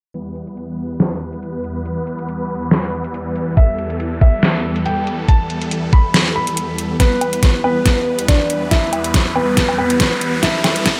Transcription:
0.14 E2 E3 G3 B3 B4, closed hi-hat
0.36 closed hi-hat
0.47 closed hi-hat
0.57 closed hi-hat
1.00 snare, closed hi-hat
1.33 closed hi-hat
1.43 closed hi-hat
1.64 closed hi-hat
1.86 closed hi-hat
2.07 closed hi-hat
2.19 closed hi-hat
2.29 closed hi-hat
2.71 snare, closed hi-hat
3.04 closed hi-hat
3.14 closed hi-hat
3.36 closed hi-hat
3.57 A4 E5, kick, closed hi-hat
3.79 closed hi-hat
3.90 closed hi-hat
4.00 closed hi-hat
4.21 E5, kick
4.43 snare, closed hi-hat
4.76 closed hi-hat
4.86 G5, closed hi-hat
5.07 closed hi-hat
5.29 A5, kick, closed hi-hat
5.50 closed hi-hat
5.62 closed hi-hat
5.71 closed hi-hat
5.93 B5, kick
6.14 snare, closed hi-hat
6.36 B5
6.47 closed hi-hat
6.57 closed hi-hat
6.78 closed hi-hat
7.00 E3 G3 B3 B4, kick, snare, closed hi-hat, riser
7.21 closed hi-hat, low woodblock
7.33 closed hi-hat
7.43 kick, snare, closed hi-hat
7.64 B3 B4, low woodblock
7.86 kick, snare, closed hi-hat
8.19 closed hi-hat
8.28 D4 D5, kick, snare, closed hi-hat
8.50 closed hi-hat
8.71 E4 E5, kick, snare, closed hi-hat
8.93 closed hi-hat, low woodblock
9.04 closed hi-hat
9.14 kick, snare, closed hi-hat
9.36 B3 B4, low woodblock
9.57 kick, snare, closed hi-hat
9.69 low woodblock
9.78 B3 B4, low woodblock
9.90 closed hi-hat
10.00 kick, snare, closed hi-hat
10.21 closed hi-hat
10.43 E4 E5, kick, snare, closed hi-hat
10.64 snare, closed hi-hat, low woodblock
10.76 closed hi-hat
10.86 kick, snare, closed hi-hat

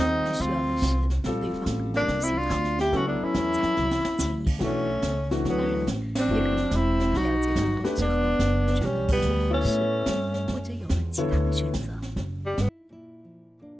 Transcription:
Already playing: D#2 G3 C4 F4 A4
0.00 D#4
0.25 snare
0.39 D2 C4 F4, brush sweep, kick, snare
0.82 C2, kick, snare, hi-hat pedal
1.10 snare
1.24 A#1 G3 C4 F4 A4, brush sweep, kick, snare
1.52 muted upright bass stroke
1.66 A1, kick, snare, hi-hat pedal
1.94 A#3 D4, snare
2.08 C2, brush sweep, kick, snare
2.22 C4 E4
2.38 D4 F4
2.50 D2, kick, snare, hi-hat pedal
2.64 snare
2.79 E4 G4, snare
2.92 C#2 F#3 B3 C#4 E4 F#4 A4, brush sweep, kick, snare
3.07 B3 D4
3.21 C#4 E4, muted upright bass stroke
3.34 E2, kick, snare, hi-hat pedal
3.62 muted upright bass stroke, snare
3.77 C2, snare
3.91 snare
4.05 muted upright bass stroke, snare
4.18 D2, snare, hi-hat pedal
4.47 kick, crash
4.60 B1 E3 A3 D4 F#4, brush sweep, kick, snare
4.65 C#4
5.02 C#2, kick, snare, hi-hat pedal
5.31 E3 A3 D4 F#4, snare
5.45 D2 F#3, brush sweep, kick, snare
5.49 B3
5.87 A1, kick, snare, hi-hat pedal
6.15 C4, snare, ride
6.20 D4
6.28 F#1 E3 A3 D4 F#4, brush sweep
6.57 snare
6.71 E1 C4, kick, snare, hi-hat pedal
6.76 E4
7.00 snare
7.14 B1 D#4 F#4, brush sweep, kick, snare
7.56 G1, kick, snare, hi-hat pedal
7.83 A3 D4 G4 B4, muted upright bass stroke, snare
7.98 E1 B3, brush sweep, kick, snare
8.02 D4
8.39 F#1, kick, snare, hi-hat pedal
8.68 snare
8.81 B1 G3, brush sweep, kick, snare
8.85 C#4
9.08 G3 B3, kick, crash
9.22 D2, hi-hat pedal
9.51 A3 B3 C#4 E4 A4 C#5
9.64 A2, brush sweep, kick, snare
10.06 G2, kick, snare, hi-hat pedal
10.34 snare
10.48 F#2, brush sweep, kick, snare
10.89 E2, kick, snare, hi-hat pedal
11.18 D3 B3 E4 A4 C#5
11.32 D2, brush sweep, kick, snare
11.73 A1, kick, snare, hi-hat pedal
12.02 snare
12.16 F#1, brush sweep, kick, snare
12.46 G3
12.58 G1 B3, kick, snare, hi-hat pedal

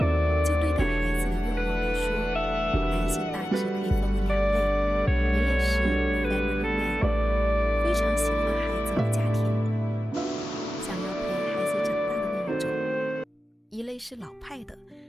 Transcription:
Already playing: F#3
0.00 D#2 D#3 A3 C4 F#4 A4 D5 F#5
0.78 E1 E3 G3 A3 D4 F#4 G4 A4 C#5
1.57 B4
2.35 E5
2.73 E1 E3 D4 F#4 G4 A#4
2.82 B4
3.51 D3 G3 A3 B3 F#4 A4 B4
3.91 G1
4.30 D5
5.07 B1 C#5
5.85 G3 D4 F#4 A4
6.08 A1
6.25 B4
6.64 A4
7.01 A1 D3 A3 E4 G4 B4 D5
8.96 A2 A3 G4 B4 E5
10.12 D3 F#3 A3 B3 E4 F4, downlifter
10.17 E5
10.22 F#4
10.92 D5
12.42 D5
12.47 D#3 A3 C4 F#4 A4 C5 F#5

